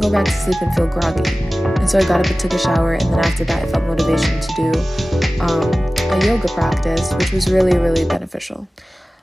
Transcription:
Already playing: D4 F#4 G#4 B4
0.02 E2, muted clean electric guitar stroke, open hi-hat
0.16 D4 F#4 G#4 B4 D5, tambourine
0.27 E5, kick, clap
0.42 high conga
0.52 G#5, muted slap bass stroke, open hi-hat, tambourine
0.66 E1
0.77 D2 D4 F#4 C#5, kick
1.02 D2, open hi-hat, tambourine, low conga
1.15 D2 E4 F#4 A4 C#5, tambourine, low conga
1.26 kick, clap
1.40 A1, high conga
1.51 F#2 E4 F#4 A4 C#5, open hi-hat, tambourine
1.65 E4 F#4 A4 C#5, muted clean electric guitar stroke, tambourine, low conga
1.76 A1 D4 F#4 C#5, kick, tambourine
2.01 D2 E4 F#4 A4 C#5, muted clean electric guitar stroke, clap, open hi-hat
2.15 D4 F#4 C#5, tambourine
2.25 kick, clap
2.50 D4 E4 A4 C#5, muted slap bass stroke, open hi-hat
2.64 B2 D4 E4 A4 C#5, tambourine, high conga
2.75 B1, kick
2.89 muted slap bass stroke
3.00 B1, open hi-hat, tambourine, low conga
3.13 B1 D4 E4 A4 C#5, tambourine, low conga
3.24 kick, clap, tambourine
3.38 B2, high conga
3.49 D2 D4 E4 A4 C#5, kick, clap, open hi-hat
3.63 D4 E4 A4 C#5, muted clean electric guitar stroke, tambourine, low conga
3.74 B2 D4 E4 A4 C#5, kick
3.88 muted slap bass stroke
3.99 B1 D5, muted clean electric guitar stroke, open hi-hat, tambourine
4.13 D4 E4 A4 C#5, tambourine
4.24 E5, kick, clap
4.38 high conga
4.49 A5, muted slap bass stroke, open hi-hat, tambourine
4.62 B2, tambourine
4.73 E2 F#4 G#4 D5, kick, closed hi-hat, crash
4.98 E2, open hi-hat, tambourine, low conga
5.12 E2 D4 F#4 G#4 B4, closed hi-hat, tambourine, low conga
5.23 kick, clap, closed hi-hat
5.37 E1, closed hi-hat, high conga
5.48 G#2 D4 F#4 G#4 B4, open hi-hat, tambourine
5.61 D4 F#4 G#4 B4, muted clean electric guitar stroke, closed hi-hat, tambourine, low conga
5.73 E1 F#4 G#4 D5, kick, closed hi-hat, tambourine
5.97 E2 D4 F#4 G#4 B4, muted clean electric guitar stroke, clap, open hi-hat
6.12 F#4 G#4 D5, closed hi-hat
6.22 kick, clap, closed hi-hat
6.47 D4 F#4 G#4 B4, muted slap bass stroke, open hi-hat, tambourine
6.61 E1 D4 F#4 G#4 B4, closed hi-hat, tambourine, high conga
6.72 F#4 G#4 D5, kick, closed hi-hat
6.86 muted slap bass stroke
6.97 E2, open hi-hat, tambourine, low conga
7.11 E2 D4 F#4 G#4 B4, closed hi-hat, tambourine, low conga
7.21 kick, clap, closed hi-hat
7.35 E1, closed hi-hat, high conga
7.47 G#2 D4 F#4 G#4 B4, kick, open hi-hat, tambourine
7.60 D4 F#4 G#4 B4, muted clean electric guitar stroke, closed hi-hat, tambourine, low conga
7.71 E1 D4 F#4 G#4 B4 D5, kick, closed hi-hat
7.85 muted slap bass stroke
7.96 E2, muted clean electric guitar stroke, open hi-hat, tambourine
8.10 D4 F#4 G#4 B4 D5, closed hi-hat, tambourine

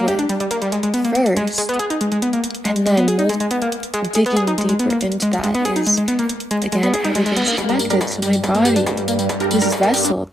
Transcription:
0.08 G4, closed hi-hat
0.19 D4, closed hi-hat
0.29 G3, closed hi-hat
0.40 G3, closed hi-hat
0.51 A#3, closed hi-hat
0.62 G3, closed hi-hat
0.72 G#3, closed hi-hat
0.83 G#3, closed hi-hat
0.94 B3, closed hi-hat
1.05 A#3, closed hi-hat
1.15 closed hi-hat
1.26 closed hi-hat
1.37 G#3, closed hi-hat
1.47 closed hi-hat
1.58 G#3, closed hi-hat
1.69 B3, closed hi-hat
1.79 G#4, closed hi-hat
1.90 D#4, closed hi-hat
2.01 G#3, closed hi-hat
2.12 G#3, closed hi-hat
2.22 B3, closed hi-hat
2.33 A#3, closed hi-hat
2.44 closed hi-hat
2.55 closed hi-hat
2.65 G#3, closed hi-hat
2.76 closed hi-hat
2.86 G#3, closed hi-hat
2.97 B3, closed hi-hat
3.08 G#4, closed hi-hat
3.19 D#4, closed hi-hat
3.29 G#3, closed hi-hat
3.40 G#3, closed hi-hat
3.51 B3, closed hi-hat
3.62 A#3, closed hi-hat
3.72 closed hi-hat
3.83 closed hi-hat
3.94 G#3, closed hi-hat
4.05 closed hi-hat
4.15 G#3, closed hi-hat
4.26 B3, closed hi-hat
4.37 G#4, closed hi-hat
4.47 D#4, closed hi-hat
4.58 G#3, closed hi-hat
4.69 G#3, closed hi-hat
4.79 B3, closed hi-hat
4.90 A#3, closed hi-hat
5.01 closed hi-hat
5.12 closed hi-hat
5.22 G#3, closed hi-hat
5.33 closed hi-hat
5.44 G#3, closed hi-hat
5.54 B3, closed hi-hat
5.65 G#4, closed hi-hat
5.76 D#4, closed hi-hat
5.86 G#3, closed hi-hat
5.97 G#3, closed hi-hat
6.08 B3, closed hi-hat
6.19 A#3, closed hi-hat
6.29 closed hi-hat
6.40 closed hi-hat
6.51 G#3, closed hi-hat
6.62 closed hi-hat
6.72 G#3, closed hi-hat, reverse cymbal
6.83 B3, closed hi-hat
6.94 G#4, closed hi-hat
7.04 D#4, closed hi-hat
7.15 G#3, closed hi-hat
7.26 G#3, closed hi-hat
7.36 B3, closed hi-hat
7.47 A#3, closed hi-hat
7.58 G2 G3, kick, closed hi-hat, tambourine, riser
7.69 G3 D4 A#4, closed hi-hat, tambourine
7.79 A#3, open hi-hat, tambourine
7.90 G3 D4 A#4, closed hi-hat, tambourine
8.01 kick, closed hi-hat, tambourine
8.12 closed hi-hat, tambourine
8.22 G3, open hi-hat, tambourine
8.33 closed hi-hat, tambourine
8.44 G3, kick, closed hi-hat, tambourine
8.54 A#3, closed hi-hat, tambourine
8.65 G4, open hi-hat, tambourine
8.76 D4, closed hi-hat, tambourine
8.86 G3, kick, closed hi-hat, tambourine
8.97 G3, closed hi-hat, tambourine
9.08 A#3, open hi-hat, tambourine
9.19 G3, closed hi-hat, tambourine
9.29 kick, closed hi-hat, tambourine
9.40 G3 D4 A#4, closed hi-hat, tambourine
9.51 G3, open hi-hat, tambourine
9.62 G3 D4 A#4, closed hi-hat, tambourine
9.72 G3, kick, closed hi-hat, tambourine
9.83 A#3, closed hi-hat, tambourine
9.94 G4, open hi-hat, tambourine
10.04 D4, closed hi-hat, tambourine

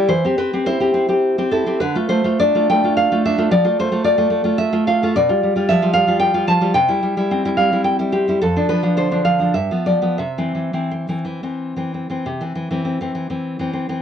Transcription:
0.08 E3 C5
0.24 C4 G4
0.38 C4 B4
0.53 C4 G4
0.66 E4 C5
0.80 C4 G4
0.94 C4
1.09 C4 G4
1.38 C4 G4
1.51 E4 A4
1.66 C4 G4
1.80 D3 B4
1.95 A3 F4
2.09 A3 C5
2.24 A3 F4
2.39 D4 D5
2.55 A3 F4
2.69 A3 G5
2.83 A3 F4
2.96 F5
3.11 A3 F4
3.25 D4 E5
3.38 A3 F4
3.51 F3 D5
3.64 A3 F4
3.79 A3 C5
3.92 A3 F4
4.04 F4 D5
4.18 A3 F4
4.30 A3
4.44 A3 F4
4.58 E5
4.72 A3 F4
4.87 F4 F5
5.02 A3 F4
5.15 B2 D5
5.29 G3 F4
5.43 G3
5.55 G3 F4
5.68 F3 E5
5.82 G3 F4
5.93 G3 F5
6.07 G3 F4
6.19 G5
6.34 G3 F4
6.47 F3 A5
6.61 G3 F4
6.74 C3 G5
6.88 G3 E4
7.03 G3
7.17 G3 E4
7.31 C4
7.45 G3 E4
7.57 G3 F5
7.73 G3 E4
7.84 G5
7.99 G3 E4
8.12 C4 G4
8.28 G3 E4
8.42 F2 A4
8.56 F3 D4
8.69 F3 B4
8.83 F3 D4
8.97 D3 C5
9.11 F3 D4
9.25 F3 F5
9.40 F3 D4
9.54 G2 E5
9.71 F3 B3
9.86 F3 D5
10.02 F3 B3
10.18 C3 E5
10.38 E3 C4
10.55 E3
10.73 E3 C4
10.91 C4
11.09 E3 C4
11.25 E3
11.43 E3 C4
11.77 E3 C4
11.94 C4
12.10 E3 C4
12.26 C3
12.41 E3 C4
12.55 E3
12.71 E3 C4
12.85 C4
13.01 E3 C4
13.15 E3
13.30 E3 C4
13.59 E3 C4
13.73 C4
13.89 E3 C4

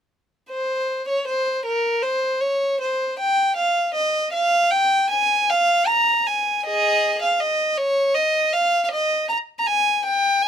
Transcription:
0.50 C5
1.09 C#5
1.27 C5
1.66 A#4
2.03 C5
2.41 C#5
2.80 C5
3.19 G5
3.56 F5
3.94 D#5
4.33 F5
4.71 G5
5.10 G#5
5.50 F5
5.87 A#5
6.27 G#5
6.66 G#4 D#5
7.22 F5
7.40 D#5
7.78 C#5
8.14 D#5
8.53 F5
8.84 F5
8.91 D#5
9.29 A#5
9.59 A#5
9.67 G#5
10.05 G5
10.42 G#5

